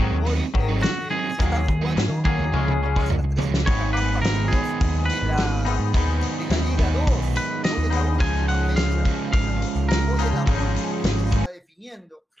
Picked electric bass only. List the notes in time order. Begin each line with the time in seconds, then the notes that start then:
Already playing: G#2
0.12 D#2
0.55 G#1
1.40 D#2
1.69 D#2
1.97 G#2
2.11 D#3
2.39 D#2
2.53 C#2
3.67 G#1
4.23 G#1
4.81 D#2
5.22 G#1
5.80 G#2
5.94 D#2
6.50 D#2
7.07 B1
7.78 D#2
8.20 C#2
8.76 C#2
9.33 G#1
9.76 C#2
10.33 C#3
10.47 G#1
11.04 G#1